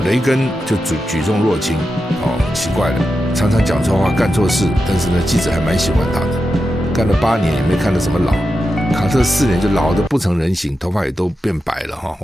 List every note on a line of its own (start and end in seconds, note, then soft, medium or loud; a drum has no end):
0.00 0.17 A2 medium
0.00 0.17 E3 loud
0.00 0.17 C4 loud
0.00 0.16 E4 loud
0.00 0.14 A4 loud
0.00 0.44 E5 loud
0.15 0.48 C4 soft
0.15 0.46 E4 medium
0.15 0.44 A4 medium
0.31 0.59 A2 medium
0.31 0.59 E3 medium
0.31 0.60 C4 medium
0.31 0.60 E4 medium
0.31 0.61 A4 medium
0.44 0.61 E4 medium
0.44 0.61 A4 medium
0.44 1.76 D5 loud
0.49 0.60 C4 soft
0.60 0.91 A2 medium
0.60 0.90 E3 medium
0.60 0.91 C4 medium
0.60 0.91 E4 medium
0.60 0.92 A4 loud
0.91 1.19 A2 medium
0.91 1.18 E3 medium
0.91 1.19 C4 medium
0.91 1.21 E4 medium
0.95 1.21 A4 medium
1.19 1.50 G2 medium
1.19 1.50 D3 medium
1.19 1.47 E3 medium
1.19 1.49 G3 medium
1.19 1.50 B3 medium
1.19 1.51 D4 medium
1.19 1.51 G4 medium
1.49 1.78 G2 medium
1.49 1.78 D3 medium
1.49 1.65 E3 medium
1.49 1.64 G3 medium
1.49 1.63 B3 medium
1.49 1.79 D4 medium
1.49 1.61 G4 medium
1.63 1.78 E3 soft
1.63 1.78 G3 soft
1.63 1.78 B3 medium
1.63 1.79 G4 medium
1.78 2.09 B2 medium
1.78 2.06 F#3 medium
1.78 2.08 B3 medium
1.78 2.09 D#4 medium
1.78 2.10 F#4 loud
1.78 snare medium
1.97 snare medium
2.08 2.37 B2 medium
2.08 2.24 F#3 medium
2.08 2.25 B3 medium
2.08 2.24 D#4 medium
2.08 2.22 F#4 medium
2.08 snare loud
2.23 2.40 B3 soft
2.23 2.40 D#4 medium
2.23 2.39 F#4 medium
2.23 snare medium
2.37 2.53 E1 loud
2.37 2.69 E2 medium
2.37 2.69 B2 medium
2.37 2.67 E3 medium
2.37 2.69 G3 medium
2.37 2.69 B3 medium
2.37 4.73 E4 medium
2.37 4.73 G4 medium
2.37 2.70 G4 medium
2.37 4.73 B4 medium
2.37 2.95 E5 loud
2.37 kick loud
2.37 crash loud
2.37 crash medium
2.42 4.76 E4 loud
2.68 3.54 B1 loud
2.68 2.84 E3 medium
2.68 2.84 G3 medium
2.68 2.82 B3 medium
2.68 2.81 G4 medium
2.68 crash medium
2.82 2.97 E3 soft
2.82 2.98 G3 soft
2.82 2.98 B3 soft
2.82 2.98 G4 medium
2.97 3.28 E2 medium
2.97 3.28 B2 medium
2.97 3.25 E3 medium
2.97 3.26 G3 medium
2.97 3.27 B3 medium
2.97 3.28 G4 medium
2.97 3.59 D5 loud
2.97 snare loud
2.97 crash medium
3.26 3.42 E3 medium
3.26 3.43 G3 medium
3.26 3.42 B3 medium
3.26 3.40 G4 medium
3.26 crash medium
3.42 3.74 E3 soft
3.42 3.73 G3 soft
3.42 3.72 B3 medium
3.42 3.71 G4 medium
3.59 4.73 B1 loud
3.59 4.05 E5 loud
3.59 kick loud
3.59 crash medium
3.72 3.85 E3 soft
3.72 3.86 G3 soft
3.72 3.87 B3 medium
3.72 3.88 G4 medium
3.86 4.02 E3 medium
3.86 4.03 G3 medium
3.86 4.02 B3 medium
3.86 4.00 G4 medium
3.86 crash medium
4.01 4.15 E3 soft
4.01 4.16 G3 medium
4.01 4.17 B3 medium
4.01 4.17 G4 medium
4.06 4.48 G5 loud
4.16 4.31 E2 medium
4.16 4.32 B2 medium
4.16 4.32 E3 medium
4.16 4.31 G3 medium
4.16 4.30 B3 medium
4.16 4.29 G4 medium
4.16 snare loud
4.16 crash medium
4.30 4.61 G3 soft
4.30 4.60 B3 soft
4.30 4.59 G4 medium
4.34 4.63 E3 soft
4.47 5.33 G5 loud
4.47 crash medium
4.60 4.77 G3 soft
4.60 4.77 B3 soft
4.60 4.76 G4 medium
4.64 4.76 E3 soft
4.74 5.91 E1 loud
4.74 5.06 E2 medium
4.74 5.07 B2 medium
4.74 5.05 E3 loud
4.74 5.06 G3 medium
4.74 7.10 E4 medium
4.74 7.10 G4 medium
4.74 7.10 B4 medium
4.74 kick loud
4.74 crash medium
4.78 5.07 B3 loud
4.78 7.13 E4 loud
4.78 5.08 G4 loud
5.06 5.21 E3 medium
5.06 5.22 G3 medium
5.06 5.21 B3 medium
5.06 5.19 G4 medium
5.06 crash medium
5.20 5.35 E3 soft
5.20 5.36 G3 medium
5.20 5.36 B3 medium
5.20 5.36 G4 medium
5.35 5.65 E2 medium
5.35 5.66 B2 medium
5.35 5.64 E3 medium
5.35 5.66 G3 loud
5.35 5.66 B3 medium
5.35 5.67 G4 medium
5.35 5.67 E5 loud
5.35 snare loud
5.35 crash medium
5.65 5.80 E3 medium
5.65 5.81 G3 medium
5.65 5.81 B3 medium
5.65 5.80 G4 medium
5.65 5.94 E5 medium
5.65 crash medium
5.81 6.12 E3 soft
5.81 6.11 G3 soft
5.81 6.11 B3 soft
5.81 6.10 G4 medium
5.95 7.09 E1 loud
5.95 6.81 B4 medium
5.95 kick loud
5.95 crash medium
6.11 6.24 E3 soft
6.11 6.26 G3 soft
6.11 6.26 B3 medium
6.11 6.25 G4 medium
6.25 6.40 E3 medium
6.25 6.41 G3 medium
6.25 6.40 B3 medium
6.25 6.39 G4 medium
6.25 crash medium
6.40 6.54 E3 soft
6.40 6.54 G3 medium
6.40 6.54 B3 medium
6.40 6.55 G4 medium
6.53 6.69 E2 medium
6.53 6.69 B2 medium
6.53 6.69 E3 medium
6.53 6.69 G3 medium
6.53 6.69 B3 medium
6.53 6.67 G4 medium
6.53 snare loud
6.53 crash medium
6.68 7.13 E3 medium
6.68 7.14 G3 medium
6.68 7.14 B3 medium
6.68 7.13 G4 medium
6.84 crash medium
7.11 7.27 D2 loud
7.11 7.43 D3 medium
7.11 7.43 A3 medium
7.11 9.18 D4 medium
7.11 7.44 D4 loud
7.11 9.17 F#4 medium
7.11 9.17 A4 medium
7.11 7.57 E5 loud
7.11 kick loud
7.11 crash medium
7.16 7.44 F#4 medium
7.43 8.28 A1 medium
7.43 7.58 D3 medium
7.43 7.59 A3 medium
7.43 7.59 D4 medium
7.43 crash medium
7.47 7.58 F#4 medium
7.57 7.72 D4 soft
7.57 7.73 F#4 medium
7.57 7.69 D5 loud
7.62 7.72 A3 soft
7.72 8.02 D3 medium
7.72 8.02 A3 medium
7.72 8.03 D4 loud
7.72 8.03 F#4 medium
7.72 8.33 D5 medium
7.72 snare loud
7.72 crash medium
8.02 8.17 D3 medium
8.02 8.18 A3 medium
8.02 8.18 D4 medium
8.02 crash medium
8.06 8.16 F#4 medium
8.17 8.47 D4 soft
8.17 8.45 F#4 soft
8.21 8.49 A3 soft
8.31 9.16 A1 loud
8.31 8.78 E5 loud
8.31 kick loud
8.31 crash medium
8.47 8.62 A3 soft
8.47 8.62 D4 soft
8.47 8.61 F#4 soft
8.61 8.76 D3 medium
8.61 8.77 A3 medium
8.61 8.75 D4 medium
8.61 8.74 F#4 medium
8.61 crash medium
8.75 8.89 A3 medium
8.75 8.89 D4 medium
8.75 8.90 F#4 medium
8.75 9.20 F#5 loud
8.90 9.05 D3 medium
8.90 9.05 A3 medium
8.90 9.05 D4 medium
8.90 9.03 F#4 medium
8.90 snare loud
8.90 crash medium
9.04 9.20 A3 soft
9.04 9.20 D4 medium
9.04 9.20 F#4 medium
9.19 10.07 G1 medium
9.19 9.79 G2 medium
9.19 9.80 D3 medium
9.19 9.78 G3 medium
9.19 9.79 B3 medium
9.19 9.80 D4 medium
9.19 9.40 D#4 medium
9.19 9.81 G4 medium
9.19 9.40 G#4 medium
9.19 9.41 C5 medium
9.19 10.07 G5 loud
9.19 kick loud
9.19 crash loud
9.40 10.07 D4 medium
9.40 10.07 G4 medium
9.40 10.07 B4 medium
9.49 crash medium
9.78 9.94 G3 medium
9.78 9.94 B3 medium
9.78 9.93 D4 medium
9.78 9.92 G4 medium
9.78 crash medium
9.93 10.07 G3 soft
9.93 10.07 B3 soft
9.93 10.07 D4 medium
9.93 10.07 G4 medium